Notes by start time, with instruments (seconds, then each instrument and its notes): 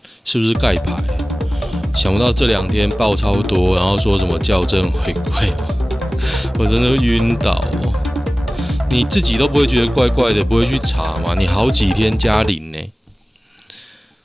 0.55 synth pluck D3 D5, kick, closed hi-hat
0.66 analog synth bass D2, synth pluck A2 D4, closed hi-hat
0.76 analog synth bass D2, synth pluck C3 D5, closed hi-hat
0.87 analog synth bass D2, synth pluck F3 D4, closed hi-hat
0.98 synth pluck D2 D4, kick, closed hi-hat
1.08 analog synth bass D2, synth pluck D3 C5, closed hi-hat
1.19 analog synth bass D2, synth pluck D4, closed hi-hat
1.30 analog synth bass D2, synth pluck E3 D4, closed hi-hat
1.41 synth pluck D4 A#4, kick, closed hi-hat
1.51 analog synth bass D2, synth pluck D4, closed hi-hat
1.62 analog synth bass D1, synth pluck C3 D5, closed hi-hat
1.73 analog synth bass D2, synth pluck F3 D4, closed hi-hat
1.83 synth pluck D3 D4, kick, closed hi-hat
1.94 analog synth bass D2, synth pluck D3 E5, closed hi-hat
2.05 analog synth bass D2, synth pluck D3 D4, closed hi-hat
2.16 analog synth bass D2, synth pluck D3 D4, closed hi-hat
2.26 synth pluck A#2 C5, kick, closed hi-hat
2.37 analog synth bass A#1, synth pluck A#3 F4, closed hi-hat
2.48 analog synth bass A#1, synth pluck A2 F4, closed hi-hat
2.58 analog synth bass A#1, synth pluck D3 A#4, closed hi-hat
2.69 synth pluck A#3 F4, kick, closed hi-hat
2.80 analog synth bass A#1, synth pluck A#2 F4, closed hi-hat
2.91 analog synth bass A#1, synth pluck A#2 A4, closed hi-hat
3.01 analog synth bass A#1, synth pluck A#2 F4, closed hi-hat
3.12 synth pluck A#2 F4, kick, closed hi-hat
3.23 analog synth bass A#1, synth pluck A#3 D5, closed hi-hat
3.33 analog synth bass A#2, synth pluck A#3 F4, closed hi-hat
3.44 analog synth bass A#1, synth pluck D3 F4, closed hi-hat
3.55 synth pluck F3 C5, kick, closed hi-hat
3.66 analog synth bass A#1, synth pluck D3 F4, closed hi-hat
3.76 analog synth bass A#1, synth pluck A#2 C5, closed hi-hat
3.87 analog synth bass A#1, synth pluck A#2 F4, closed hi-hat
3.98 synth pluck C3 E5, kick, closed hi-hat
4.09 analog synth bass C2, synth pluck G2 G4, closed hi-hat
4.19 analog synth bass C2, synth pluck A#2 E5, closed hi-hat
4.30 analog synth bass C2, synth pluck E3 G4, closed hi-hat
4.41 synth pluck C2 G4, kick, closed hi-hat
4.51 analog synth bass C2, synth pluck C3 D5, closed hi-hat
4.62 analog synth bass C2, synth pluck C4 G4, closed hi-hat
4.73 analog synth bass C2, synth pluck D3 G4, closed hi-hat
4.83 synth pluck D4 C5, kick, closed hi-hat
4.94 analog synth bass D2, synth pluck D4 A4, closed hi-hat
5.05 analog synth bass D1, synth pluck C3 E5, closed hi-hat
5.16 analog synth bass D2, synth pluck F3 A4, closed hi-hat
5.26 synth pluck D3 A4, kick, closed hi-hat
5.37 analog synth bass D2, synth pluck D3 F5, closed hi-hat
5.48 analog synth bass D2, synth pluck D3 A4, closed hi-hat
5.59 analog synth bass D2, synth pluck D3 A4, closed hi-hat
5.69 synth pluck C3 D5, kick, closed hi-hat
5.80 analog synth bass C2, synth pluck C4 G4, closed hi-hat
5.91 analog synth bass C2, synth pluck A#2 G4, closed hi-hat
6.01 analog synth bass C2, synth pluck E3 C5, closed hi-hat
6.12 synth pluck C4 G4, kick, closed hi-hat
6.23 analog synth bass C2, synth pluck C3 G4, closed hi-hat
6.33 analog synth bass C2, synth pluck C3 A#4, closed hi-hat
6.44 analog synth bass C2, synth pluck C3 F4, closed hi-hat
6.55 synth pluck A#2 F4, kick, closed hi-hat
6.66 analog synth bass A#1, synth pluck A#3 F5, closed hi-hat
6.76 analog synth bass A#1, synth pluck A2 F4, closed hi-hat
6.87 analog synth bass A#1, synth pluck E3 F4, closed hi-hat
6.98 synth pluck D3 D5, kick, closed hi-hat
7.08 analog synth bass A#2, synth pluck A#3 F4, closed hi-hat
7.19 analog synth bass A#1, synth pluck C3 C5, closed hi-hat
7.30 analog synth bass A#1, synth pluck D3 F4, closed hi-hat
7.41 synth pluck D3 D5, kick, closed hi-hat
7.51 analog synth bass D2, synth pluck A2 D4, closed hi-hat
7.62 analog synth bass D2, synth pluck C3 D5, closed hi-hat
7.73 analog synth bass D2, synth pluck F3 D4, closed hi-hat
7.83 synth pluck D2 D4, kick, closed hi-hat
7.94 analog synth bass D2, synth pluck D3 C5, closed hi-hat
8.05 analog synth bass D2, synth pluck D4, closed hi-hat
8.16 analog synth bass D2, synth pluck E3 D4, closed hi-hat
8.26 synth pluck D4 A#4, kick, closed hi-hat
8.37 analog synth bass D2, synth pluck D4, closed hi-hat
8.48 analog synth bass D1, synth pluck C3 D5, closed hi-hat
8.58 analog synth bass D2, synth pluck F3 D4, closed hi-hat
8.69 synth pluck D3 D4, kick, closed hi-hat
8.80 analog synth bass D2, synth pluck D3 E5, closed hi-hat
8.91 analog synth bass D2, synth pluck D3 D4, closed hi-hat
9.01 analog synth bass D2, synth pluck D3 D4, closed hi-hat
9.12 synth pluck A#2 C5, kick, closed hi-hat
9.23 analog synth bass A#1, synth pluck A#3 F4, closed hi-hat
9.34 analog synth bass A#1, synth pluck A2 F4, closed hi-hat
9.44 analog synth bass A#1, synth pluck D3 A#4, closed hi-hat
9.55 synth pluck A#3 F4, kick, closed hi-hat
9.66 analog synth bass A#1, synth pluck A#2 F4, closed hi-hat
9.76 analog synth bass A#1, synth pluck A#2 A4, closed hi-hat
9.87 analog synth bass A#1, synth pluck A#2 F4, closed hi-hat
9.98 synth pluck A#2 F4, kick, closed hi-hat
10.09 analog synth bass A#1, synth pluck A#3 D5, closed hi-hat
10.19 analog synth bass A#2, synth pluck A#3 F4, closed hi-hat
10.30 analog synth bass A#1, synth pluck D3 F4, closed hi-hat
10.41 synth pluck F3 C5, kick, closed hi-hat
10.51 analog synth bass A#1, synth pluck D3 F4, closed hi-hat
10.62 analog synth bass A#1, synth pluck A#2 C5, closed hi-hat
10.73 analog synth bass A#1, synth pluck A#2 F4, closed hi-hat
10.83 synth pluck C3 G5, kick, closed hi-hat
10.94 analog synth bass C2, synth pluck G2 C5, closed hi-hat
11.05 analog synth bass C2, synth pluck A#2 G5, closed hi-hat
11.16 analog synth bass C2, synth pluck E3 C5, closed hi-hat
11.26 synth pluck C2 C5, kick, closed hi-hat
11.37 analog synth bass C2, synth pluck C3 E5, closed hi-hat
11.48 analog synth bass C2, synth pluck C4 C5, closed hi-hat
11.59 analog synth bass C2, synth pluck D3 C5, closed hi-hat
11.69 synth pluck D4 E5, kick, closed hi-hat
11.80 analog synth bass D2, synth pluck D4 A4, closed hi-hat
11.91 analog synth bass D1, synth pluck C3 G5, closed hi-hat
12.01 analog synth bass D2, synth pluck F3 A4, closed hi-hat
12.12 synth pluck D3 A4, kick, closed hi-hat
12.23 analog synth bass D2, synth pluck D3 A5, closed hi-hat
12.33 analog synth bass D2, synth pluck D3 A4, closed hi-hat
12.44 analog synth bass D2, synth pluck D3 A4, closed hi-hat